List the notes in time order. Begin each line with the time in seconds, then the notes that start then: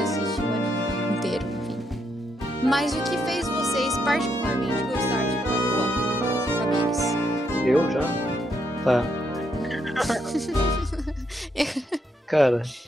Already playing: G2 G3 A#3 D#4 C5
0.11 D#4 G4 A#4 A#5, snare
0.25 snare
0.36 A#2 F3 A#3 D4 F4 F5, concert bass drum, snare, crash
0.63 snare
0.76 snare
0.89 A#2, concert bass drum, snare
1.27 snare
1.40 A#2, concert bass drum, snare
1.91 A#2, concert bass drum, snare
2.40 D#2 A#3 D#4 G4 A#4 A#5, concert bass drum, snare, crash
2.65 D#3 A#3 D#4 F4 G#4 G#5, snare
2.79 snare
2.90 A#1 C4 D#4 G4 G5, concert bass drum, snare
3.16 D#3 A#3 D#4
3.30 snare
3.42 C#2 G3 A#3 A#4 D#5 D#6, concert bass drum
3.67 G3 A#3 D#4, snare
3.93 C#2 A#3, concert bass drum, snare
4.18 G3 A#3 D#4 A#4 C#5 C#6, snare
4.32 snare
4.42 C2 G#3 D#4 G#4 C5 C6, concert bass drum, snare, crash
4.68 D#3 G#3 D#4 G4 A#4 A#5, snare
4.82 snare
4.93 C2 C4 D#4 G#4 G#5, concert bass drum, snare
5.18 D#3 G#3 D#4
5.33 snare
5.44 B1 B3 B4 D#5 D#6, concert bass drum
5.71 D#3 G3 G#3 D#4, snare
5.96 B1 G#3, concert bass drum, snare
6.20 D#3 G#3 B3 D#4 A#4 D5 D6, snare
6.34 snare
6.46 A#1 D3 F3 A#3 D4 F4 A#4 A#5, concert bass drum, snare, crash
6.71 D#4 G4 G5, snare
6.85 snare
6.97 A#1 D3 F3 A#3 D4 F4 F5, concert bass drum, snare
7.36 snare
7.48 C2 D#3 G#3 C4 D#4 G#4 C5 C6, concert bass drum
7.74 F4 G#4 G#5, snare
7.98 A#1 F3 A#3 D4 D#4 G4 G5, concert bass drum, snare
8.25 D4 F4 F5, snare
8.38 snare
8.49 D#2 G3 A#3 D#4 D#5, concert bass drum, snare, crash
8.76 snare
8.89 snare
9.01 D#2 G3, concert bass drum, snare
9.26 F3
9.40 snare
9.52 D#2 D#3, concert bass drum, snare
10.02 D#2 A#3, concert bass drum, snare
10.53 D#2 G3 A#3 D#4 D#5 D#6, concert bass drum, snare, crash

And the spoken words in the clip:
assiste o anime inteiro, enfim. Mas o que fez vocês particularmente gostar de Cowboy Bebop? Fabires. Eu já? Tá. Uhum. Cara,